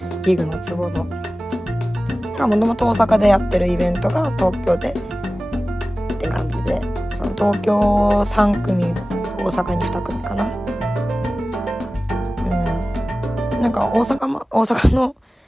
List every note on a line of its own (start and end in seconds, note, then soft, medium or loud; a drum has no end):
0.00 0.47 F2 medium
0.10 0.34 F3 medium
0.10 0.35 F4 medium
0.10 0.35 F5 medium
0.10 high bongo medium
0.10 high conga soft
0.10 maracas medium
0.24 high conga soft
0.24 high timbale medium
0.24 claves medium
0.24 maracas soft
0.38 0.51 A3 medium
0.38 0.51 A4 medium
0.38 0.51 A5 medium
0.38 high bongo medium
0.38 high conga loud
0.38 low timbale medium
0.38 maracas medium
0.52 0.92 G2 medium
0.52 0.76 F4 medium
0.52 0.76 F5 medium
0.52 0.76 F6 medium
0.52 high bongo soft
0.52 high timbale medium
0.52 maracas soft
0.67 high bongo medium
0.67 high conga soft
0.67 low conga medium
0.67 high timbale loud
0.67 claves medium
0.67 maracas medium
0.82 1.05 D4 medium
0.82 1.06 D5 medium
0.82 1.06 D6 medium
0.82 high bongo soft
0.82 high conga soft
0.82 maracas soft
0.95 1.62 F2 medium
0.95 high bongo soft
0.95 low bongo medium
0.95 high conga medium
0.95 high timbale medium
0.95 low timbale medium
0.95 maracas medium
1.10 1.34 F4 medium
1.10 1.34 F5 medium
1.10 1.34 F6 medium
1.10 high bongo soft
1.10 maracas soft
1.24 high bongo medium
1.24 high timbale medium
1.24 claves medium
1.24 maracas medium
1.39 1.62 A3 medium
1.39 1.62 A4 medium
1.39 1.63 A5 medium
1.39 high conga soft
1.39 maracas soft
1.52 high bongo medium
1.52 high conga loud
1.52 high timbale medium
1.52 low timbale medium
1.52 maracas medium
1.66 2.06 A#1 loud
1.66 1.91 F4 medium
1.66 1.91 F5 medium
1.66 1.91 F6 medium
1.66 high bongo soft
1.66 high conga soft
1.66 high timbale medium
1.66 claves medium
1.66 maracas soft
1.81 high bongo medium
1.81 high conga soft
1.81 maracas medium
1.95 2.19 A#3 medium
1.95 2.20 A#4 medium
1.95 2.20 A#5 medium
1.95 high bongo soft
1.95 high conga soft
1.95 high timbale medium
1.95 maracas soft
2.09 2.75 F1 medium
2.09 high bongo soft
2.09 low bongo medium
2.09 high conga medium
2.09 high timbale medium
2.09 low timbale medium
2.09 claves medium
2.09 maracas medium
2.22 2.36 A3 medium
2.22 2.36 A4 medium
2.22 2.36 A5 medium
2.22 high bongo soft
2.22 high conga medium
2.22 high timbale medium
2.22 maracas soft
2.37 2.62 F3 medium
2.37 2.62 F4 medium
2.37 2.62 F5 medium
2.37 high bongo medium
2.37 high conga soft
2.37 maracas medium
2.51 high conga soft
2.51 high timbale loud
2.51 claves medium
2.51 maracas soft
2.65 2.79 A3 medium
2.65 2.79 A4 medium
2.65 2.79 A5 medium
2.65 high bongo medium
2.65 high conga loud
2.65 low timbale medium
2.65 maracas medium
2.80 3.21 G1 medium
2.80 3.05 F4 medium
2.80 3.05 F5 medium
2.80 3.05 F6 medium
2.80 high bongo soft
2.80 high timbale medium
2.80 maracas soft
2.94 high bongo medium
2.94 high conga soft
2.94 low conga medium
2.94 high timbale loud
2.94 claves medium
2.94 maracas medium
3.09 3.33 D4 medium
3.09 3.34 D5 medium
3.09 3.34 D6 medium
3.09 high bongo soft
3.09 high conga soft
3.09 low conga medium
3.09 maracas soft
3.23 3.90 F1 medium
3.23 high bongo soft
3.23 low bongo medium
3.23 high conga medium
3.23 high timbale medium
3.23 low timbale medium
3.23 maracas medium
3.37 3.62 F4 medium
3.37 3.63 F5 medium
3.37 3.63 F6 medium
3.37 high bongo soft
3.37 high conga medium
3.37 maracas soft
3.52 high bongo medium
3.52 high timbale medium
3.52 claves medium
3.52 maracas medium
3.66 3.91 A3 medium
3.66 3.91 A4 medium
3.66 3.92 A5 medium
3.66 high conga soft
3.66 maracas soft
3.80 high bongo medium
3.80 high conga loud
3.80 high timbale medium
3.80 low timbale medium
3.80 maracas medium
3.95 4.35 A#1 medium
3.95 4.19 F4 medium
3.95 4.19 F5 medium
3.95 4.19 F6 medium
3.95 high bongo soft
3.95 high conga soft
3.95 high timbale medium
3.95 claves medium
3.95 maracas soft
4.09 high bongo medium
4.09 high conga soft
4.09 maracas medium
4.24 4.48 A#3 medium
4.24 4.48 A#4 medium
4.24 4.48 A#5 medium
4.24 high bongo soft
4.24 high conga soft
4.24 high timbale medium
4.24 maracas soft
4.38 5.04 F1 medium
4.38 high bongo soft
4.38 low bongo medium
4.38 high conga medium
4.38 high timbale medium
4.38 low timbale medium
4.38 claves medium
4.38 maracas medium
4.52 4.64 A3 medium
4.52 4.64 A4 medium
4.52 4.65 A5 medium
4.52 high bongo soft
4.52 high conga medium
4.52 high timbale medium
4.52 maracas soft
4.67 4.91 F3 medium
4.67 4.91 F4 medium
4.67 4.91 F5 medium
4.67 high bongo medium
4.67 high conga soft
4.67 maracas medium
4.81 high conga soft
4.81 high timbale medium
4.81 claves medium
4.81 maracas soft
4.95 5.08 A3 medium
4.95 5.08 A4 medium
4.95 5.08 A5 medium
4.95 high bongo medium
4.95 high conga loud
4.95 low timbale medium
4.95 maracas medium
5.09 5.50 G1 medium
5.09 5.34 F4 medium
5.09 5.34 F5 medium
5.09 5.34 F6 medium
5.09 high bongo soft
5.09 high timbale medium
5.09 maracas soft
5.23 high bongo medium
5.23 high conga soft
5.23 low conga medium
5.23 high timbale medium
5.23 claves medium
5.23 maracas medium
5.38 5.63 D4 medium
5.38 5.63 D5 medium
5.38 5.63 D6 medium
5.38 high bongo soft
5.38 high conga soft
5.38 maracas soft
5.52 6.18 F1 medium
5.52 high bongo soft
5.52 low bongo medium
5.52 high conga medium
5.52 high timbale medium
5.52 low timbale medium
5.52 maracas medium
5.67 5.91 F4 medium
5.67 5.91 F5 medium
5.67 5.91 F6 medium
5.67 high bongo soft
5.67 maracas soft
5.81 high bongo medium
5.81 high conga soft
5.81 high timbale medium
5.81 claves medium
5.81 maracas medium
5.96 6.20 A3 medium
5.96 6.20 A4 medium
5.96 6.20 A5 medium
5.96 high conga soft
5.96 maracas soft
6.10 high bongo medium
6.10 high conga loud
6.10 high timbale medium
6.10 low timbale medium
6.10 maracas medium
6.23 6.64 A#1 loud
6.23 6.49 F4 medium
6.23 6.49 F5 medium
6.23 6.49 F6 medium
6.23 high bongo soft
6.23 high conga soft
6.23 high timbale medium
6.23 claves medium
6.23 maracas soft
6.38 high bongo medium
6.38 high conga soft
6.38 maracas medium
6.52 6.77 A#3 medium
6.52 6.77 A#4 medium
6.52 6.77 A#5 medium
6.52 high bongo soft
6.52 high conga soft
6.52 high timbale medium
6.52 maracas soft
6.66 7.33 F1 medium
6.66 high bongo soft
6.66 low bongo medium
6.66 high conga medium
6.66 high timbale medium
6.66 low timbale medium
6.66 claves medium
6.66 maracas medium
6.81 6.93 A3 medium
6.81 6.94 A4 medium
6.81 6.94 A5 medium
6.81 high bongo soft
6.81 high conga medium
6.81 high timbale medium
6.81 maracas soft
6.95 7.19 F3 medium
6.95 7.19 F4 medium
6.95 7.20 F5 medium
6.95 high bongo medium
6.95 maracas medium
7.10 high conga soft
7.10 high timbale medium
7.10 claves medium
7.10 maracas soft
7.24 7.37 A3 medium
7.24 7.37 A4 medium
7.24 7.37 A5 medium
7.24 high bongo medium
7.24 high conga loud
7.24 low timbale medium
7.24 maracas medium
7.38 7.78 G1 medium
7.38 7.63 F4 medium
7.38 7.63 F5 medium
7.38 7.63 F6 medium
7.38 high bongo soft
7.38 high timbale medium
7.38 maracas soft
7.53 high bongo medium
7.53 high conga soft
7.53 low conga medium
7.53 high timbale loud
7.53 claves medium
7.53 maracas medium
7.67 7.91 D4 medium
7.67 7.91 D5 medium
7.67 7.91 D6 medium
7.67 high bongo soft
7.67 high conga soft
7.67 maracas soft
7.81 8.47 F1 medium
7.81 high bongo soft
7.81 low bongo medium
7.81 high conga medium
7.81 high timbale medium
7.81 low timbale medium
7.81 maracas medium
7.96 8.20 F4 medium
7.96 8.20 F5 medium
7.96 8.20 F6 medium
7.96 high bongo soft
7.96 maracas soft
8.10 high bongo medium
8.10 high conga soft
8.10 high timbale medium
8.10 claves medium
8.10 maracas medium
8.25 8.49 A3 medium
8.25 8.49 A4 medium
8.25 8.49 A5 medium
8.25 high conga soft
8.25 maracas soft
8.39 high bongo medium
8.39 high conga loud
8.39 high timbale medium
8.39 low timbale medium
8.39 maracas medium
8.53 8.93 A#1 loud
8.53 8.77 F4 medium
8.53 8.77 F5 medium
8.53 8.77 F6 medium
8.53 high bongo soft
8.53 high conga medium
8.53 high timbale medium
8.53 claves medium
8.53 maracas soft
8.67 high bongo medium
8.67 high conga loud
8.67 maracas medium
8.82 9.05 A#3 medium
8.82 9.06 A#4 medium
8.82 9.06 A#5 medium
8.82 low conga medium
8.82 low timbale loud
8.82 maracas soft
8.96 9.62 F1 medium
8.96 low bongo loud
8.96 low timbale medium
8.96 claves medium
8.96 maracas medium
9.10 9.22 A3 medium
9.10 9.22 A4 medium
9.10 9.22 A5 medium
9.10 low bongo medium
9.10 low conga medium
9.10 low timbale loud
9.10 maracas soft
9.24 9.79 G3 medium
9.24 9.79 A3 medium
9.24 9.80 E4 medium
9.24 cowbell loud
9.24 low agogo medium
9.24 maracas medium
9.39 high conga soft
9.39 low agogo loud
9.39 claves medium
9.39 maracas soft
9.53 9.67 C6 medium
9.53 cowbell medium
9.53 high conga loud
9.53 low timbale medium
9.53 maracas medium
9.67 10.07 G1 medium
9.67 9.81 A5 medium
9.67 low agogo medium
9.67 maracas soft
9.80 10.00 A3 medium
9.80 10.00 A#3 medium
9.80 10.01 F4 medium
9.80 10.21 A#5 medium
9.80 cowbell loud
9.80 high conga soft
9.80 low conga medium
9.80 low agogo loud
9.80 claves medium
9.80 maracas medium
9.96 high conga soft
9.96 maracas soft
10.09 10.76 F1 medium
10.09 cowbell medium
10.09 high conga medium
10.09 low timbale medium
10.09 low agogo medium
10.09 maracas medium
10.24 10.38 F5 medium
10.24 maracas soft
10.37 10.92 G3 medium
10.37 10.93 A3 soft
10.37 10.93 E4 medium
10.37 10.52 E5 medium
10.37 cowbell loud
10.37 high conga soft
10.37 low agogo loud
10.37 claves medium
10.37 maracas medium
10.53 10.67 G4 medium
10.53 high conga soft
10.53 maracas soft
10.67 10.81 C5 medium
10.67 cowbell medium
10.67 high conga loud
10.67 low timbale medium
10.67 low agogo medium
10.67 maracas medium
10.80 11.21 A#1 medium
10.80 10.95 E5 loud
10.80 cowbell medium
10.80 low agogo loud
10.80 claves medium
10.80 maracas soft
10.95 11.36 A3 medium
10.95 11.37 C4 medium
10.95 11.37 D4 medium
10.95 11.10 D5 medium
10.95 cowbell loud
10.95 high conga soft
10.95 maracas medium
11.09 11.24 C5 medium
11.09 high conga soft
11.09 low agogo medium
11.09 maracas soft
11.23 11.89 F1 medium
11.23 11.38 A#4 medium
11.23 cowbell medium
11.23 high conga medium
11.23 low timbale medium
11.23 low agogo loud
11.23 claves medium
11.23 maracas medium
11.38 11.53 A4 medium
11.38 high conga medium
11.38 maracas soft
11.52 11.94 G3 medium
11.52 11.94 A3 medium
11.52 11.94 E4 medium
11.52 11.67 G4 medium
11.52 cowbell loud
11.52 high conga soft
11.52 low agogo medium
11.52 maracas medium
11.66 11.76 C5 medium
11.66 high conga soft
11.66 low agogo loud
11.66 claves medium
11.66 maracas soft
11.80 cowbell medium
11.80 high conga loud
11.80 low timbale medium
11.80 maracas medium
11.94 12.35 G1 medium
11.94 low agogo medium
11.94 maracas soft
12.09 12.29 A3 medium
12.09 12.29 A#3 medium
12.09 12.29 F4 medium
12.09 12.50 G5 medium
12.09 cowbell loud
12.09 high conga soft
12.09 low conga medium
12.09 low agogo loud
12.09 claves medium
12.09 maracas medium
12.24 high conga soft
12.24 maracas soft
12.37 13.04 F1 medium
12.37 cowbell medium
12.37 high conga medium
12.37 low timbale medium
12.37 low agogo medium
12.37 maracas medium
12.51 12.92 F5 loud
12.51 high conga medium
12.51 maracas soft
12.65 13.21 G3 medium
12.65 13.21 A3 soft
12.65 13.21 E4 medium
12.65 cowbell loud
12.65 high conga soft
12.65 low agogo loud
12.65 claves medium
12.65 maracas medium
12.81 high conga soft
12.81 maracas soft
12.94 13.35 E5 medium
12.94 cowbell medium
12.94 high conga loud
12.94 low timbale medium
12.94 low agogo medium
12.94 maracas medium
13.08 13.49 A#1 medium
13.08 cowbell medium
13.08 high conga soft
13.08 low agogo loud
13.08 claves medium
13.08 maracas soft
13.22 13.64 A3 medium
13.22 13.64 C4 soft
13.22 13.65 D4 medium
13.22 cowbell loud
13.22 high conga soft
13.22 maracas medium
13.37 13.78 D5 medium
13.37 high bongo medium
13.37 high conga soft
13.37 low agogo medium
13.37 maracas soft
13.51 14.18 F1 medium
13.51 cowbell medium
13.51 high bongo medium
13.51 high conga medium
13.51 low timbale medium
13.51 low agogo loud
13.51 claves medium
13.51 maracas medium
13.67 low bongo loud
13.67 high conga medium
13.67 maracas soft
13.80 14.19 G3 medium
13.80 14.19 A3 medium
13.80 14.19 E4 medium
13.80 14.19 A5 medium
13.80 cowbell loud
13.80 low agogo medium
13.80 maracas medium
13.95 high conga soft
13.95 low agogo loud
13.95 claves medium
13.95 maracas soft
14.09 cowbell medium
14.09 high conga loud
14.09 low timbale medium
14.09 maracas medium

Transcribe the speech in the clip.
ギグの壺の。もともと大阪でやってるイベントが東京でっ ていう感じで、その東京3組、大阪に2組かな。うん。なんか大阪、ま、大阪の